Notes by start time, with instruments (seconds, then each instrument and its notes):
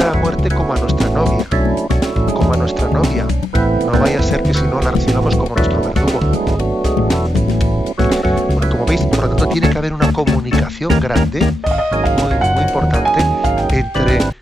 Already playing: tonewheel organ B3 C#4 E4 F#4
0.00 snare, ride
0.13 fingered electric bass F#1, tonewheel organ A3 B3 C#4 E4 F#4, kick
0.24 hi-hat pedal, ride, low conga
0.38 fingered electric bass C#2, ride
0.50 tonewheel organ A3 B3 C#4 E4 F#4, ride
0.76 kick, snare, hi-hat pedal, ride
0.89 fingered electric bass C#2, ride, low conga
1.00 fingered electric bass A1, snare, ride
1.25 kick, hi-hat pedal, ride, low conga
1.39 snare, ride, high conga
1.51 fingered electric bass B1, tonewheel organ F#3 A3 C#4 D4 E4, kick, ride
1.65 high conga
1.77 muted fingered electric bass stroke, hi-hat pedal, ride
1.89 fingered electric bass B1, tonewheel organ F#3 A3 C#4 D4 F#4, kick, snare, ride, high conga
2.02 tonewheel organ A3 E4 F#4 A4, muted fingered electric bass stroke, snare, ride
2.14 fingered electric bass A1, tonewheel organ F#3 A3 C#4 D4 E4, kick
2.28 tonewheel organ G#3 G#4, hi-hat pedal, ride, low conga
2.41 fingered electric bass E2, kick, snare, high conga
2.52 tonewheel organ F#3 A3 C#4 D4 F#4, ride
2.79 tonewheel organ G#3 G#4, kick, hi-hat pedal, ride
2.92 fingered electric bass D2, high conga
3.04 fingered electric bass B1, tonewheel organ A3 E4 F#4 A4, snare, ride, high conga
3.16 snare, high conga
3.29 kick, hi-hat pedal, ride, low conga
3.43 muted fingered electric bass stroke, ride, low conga
3.53 fingered electric bass A1, tonewheel organ E3 A3 B3 C4 E4, kick, ride
3.81 hi-hat pedal, ride
3.92 fingered electric bass A1, tonewheel organ E3 A3 B3 C4 D4, kick, snare, high conga
4.05 muted fingered electric bass stroke, snare, ride
4.18 fingered electric bass F#1, tonewheel organ E3 A3 B3 C4 E4, kick
4.31 hi-hat pedal, ride, low conga
4.45 fingered electric bass D2, snare, ride
4.54 tonewheel organ E3 A3 B3 C4 F#4, ride
4.82 kick, snare, hi-hat pedal, ride
4.95 fingered electric bass C2, ride, high conga, low conga
5.06 fingered electric bass A1, snare, ride
5.21 snare
5.32 kick, hi-hat pedal, ride, low conga
5.45 muted fingered electric bass stroke, ride
5.56 fingered electric bass E1, tonewheel organ F#3 A3 B3 D4 E4, kick, ride
5.83 hi-hat pedal, ride
5.95 fingered electric bass E1, tonewheel organ F#3 A3 B3 D4 F#4, kick, snare, ride, high conga
6.08 tonewheel organ A3 E4 F#4 A4, muted fingered electric bass stroke, snare, ride
6.21 fingered electric bass D2, tonewheel organ F#3 A3 B3 D4 E4, kick
6.33 tonewheel organ G#3 G#4, hi-hat pedal, ride, low conga
6.46 fingered electric bass G#1, kick, snare
6.59 tonewheel organ F#3 A3 B3 D4 F#4, ride
6.84 tonewheel organ G#3 G#4, kick, snare, hi-hat pedal, ride
6.97 fingered electric bass A1, high conga, low conga
7.09 fingered electric bass E1, tonewheel organ A3 E4 F#4 A4, snare, ride
7.24 snare
7.34 fingered electric bass A1, tonewheel organ F#3 A3 B3 C#4 E4, kick, hi-hat pedal, ride, low conga
7.48 snare, ride, high conga
7.61 kick, ride
7.85 muted fingered electric bass stroke, hi-hat pedal, ride
7.98 fingered electric bass A1, tonewheel organ F#3 A3 B3 C#4 F#4, kick, snare, high conga
8.12 snare, ride
8.23 fingered electric bass F#1, tonewheel organ F#3 A3 B3 C#4 F#4, kick
8.37 hi-hat pedal, ride, low conga
8.49 fingered electric bass C#2, snare, ride
8.61 tonewheel organ F#3 A3 B3 C#4 E4, ride
8.87 kick, snare, hi-hat pedal, ride
8.99 fingered electric bass C#2, ride, low conga
9.11 fingered electric bass A1, tonewheel organ G#4, snare, ride
9.38 tonewheel organ F#4, kick, hi-hat pedal, ride, low conga
9.50 muted fingered electric bass stroke, snare, ride, high conga
9.62 fingered electric bass D2, tonewheel organ A3 C#4 D4 F#4 A4, kick, snare, high conga
10.02 fingered electric bass D2, tonewheel organ A3 C#4 D4 F#4 A4, kick, snare, high conga
10.26 fingered electric bass D2, tonewheel organ A3 C#4 D4 F#4 A4, kick, snare, high conga
10.51 fingered electric bass D2, tonewheel organ A3 C#4 D4 F#4 A4, kick, snare, high conga
10.90 fingered electric bass D#2, tonewheel organ A#3 C#4 D#4 G4 A#4, kick, snare, high conga
11.14 fingered electric bass D#2, tonewheel organ A#3 C#4 D#4 G4 A#4, kick, snare, high conga
11.40 fingered electric bass D#2, tonewheel organ A#3 C#4 D#4 G4 A#4, kick, snare, high conga
11.64 fingered electric bass G#1, grand piano D#5, kick, crash
11.71 grand piano F5
11.78 grand piano D#5
11.91 fingered electric bass G#1, tonewheel organ F#3 A#3 C#4 D#4 G#4, hi-hat pedal, ride
12.04 grand piano F5, kick, ride
12.18 snare, ride
12.30 tonewheel organ F#3 A#3 C#4 D#4 F4, kick
12.41 fingered electric bass F#1, grand piano F#5, hi-hat pedal, ride
12.56 tonewheel organ F3 F#3 A#3 C#4 D#4, snare, ride
12.68 ride
12.81 fingered electric bass D#2
12.94 tonewheel organ F#3 A#3 C#4 D#4 G#4, kick, hi-hat pedal, ride
13.05 grand piano G#5, muted fingered electric bass stroke, ride
13.19 fingered electric bass D#2, snare, ride
13.33 muted fingered electric bass stroke
13.44 fingered electric bass G#1, grand piano F5, kick, hi-hat pedal, ride
13.57 grand piano G5, snare, ride
13.69 fingered electric bass G#1, kick, ride
13.94 fingered electric bass G#1, tonewheel organ G3 C4 D4 E4 B4, hi-hat pedal, ride
14.08 kick, snare, ride
14.20 snare, ride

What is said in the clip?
a la muerte como a nuestra novia, como a nuestra novia. No vaya a ser que si no la recibamos como nuestro verdugo. Bueno, como veis, por lo tanto, tiene que haber una comunicación grande, muy, muy importante, entre